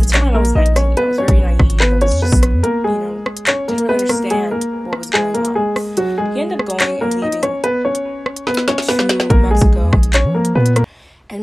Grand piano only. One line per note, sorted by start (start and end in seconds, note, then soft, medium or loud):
0.00 0.10 G#3 medium
0.14 0.31 C#4 medium
0.14 0.31 C#5 medium
0.34 0.52 A#3 medium
0.34 0.51 A#4 medium
0.55 0.73 D#4 medium
0.55 0.72 D#5 medium
0.76 0.93 C#4 medium
0.76 0.93 C#5 medium
0.97 1.14 B3 medium
0.97 1.14 B4 loud
1.18 1.77 C#4 medium
1.18 1.77 C#5 medium
1.80 1.98 B3 medium
1.80 1.97 B4 medium
2.02 2.19 C#4 medium
2.02 2.18 C#5 medium
2.22 2.62 B3 medium
2.22 2.61 B4 medium
2.63 2.81 A#3 medium
2.63 2.80 A#4 medium
2.84 3.43 G#3 medium
2.84 3.43 G#4 medium
3.48 3.65 C#4 medium
3.48 3.64 C#5 medium
3.68 3.85 A#3 medium
3.68 3.85 A#4 medium
3.89 4.06 B3 medium
3.89 4.06 B4 medium
4.09 4.27 A#3 medium
4.09 4.26 A#4 medium
4.31 4.48 G#3 medium
4.31 4.47 G#4 medium
4.51 5.10 A#3 medium
4.51 5.10 A#4 medium
5.13 5.31 G#3 medium
5.13 5.30 G#4 medium
5.34 5.51 A#3 medium
5.34 5.51 A#4 medium
5.55 5.95 G#3 medium
5.55 5.95 G#4 medium
5.97 6.14 F#3 medium
5.97 6.14 F#4 medium
6.18 6.77 G#3 medium
6.18 6.76 G#4 medium
6.81 6.98 C#4 medium
6.81 6.97 C#5 medium
7.01 7.18 A#3 medium
7.01 7.18 A#4 medium
7.22 7.39 D#4 medium
7.22 7.39 D#5 medium
7.43 7.60 C#4 medium
7.43 7.59 C#5 medium
7.64 7.81 B3 medium
7.64 7.80 B4 loud
7.85 8.44 C#4 medium
7.85 8.43 C#5 medium
8.47 8.64 B3 medium
8.47 8.64 B4 medium
8.68 8.85 C#4 medium
8.68 8.85 C#5 medium
8.89 9.28 B3 medium
8.89 9.28 B4 medium
9.30 9.47 A#3 medium
9.30 9.47 A#4 medium
9.51 10.10 G#3 medium
9.51 10.10 G#4 medium
10.14 10.31 C#4 medium
10.14 10.31 C#5 medium
10.35 10.52 A#3 medium
10.35 10.51 A#4 medium
10.55 10.73 B3 medium
10.55 10.72 B4 medium
10.76 10.84 A#3 medium
10.76 10.84 A#4 medium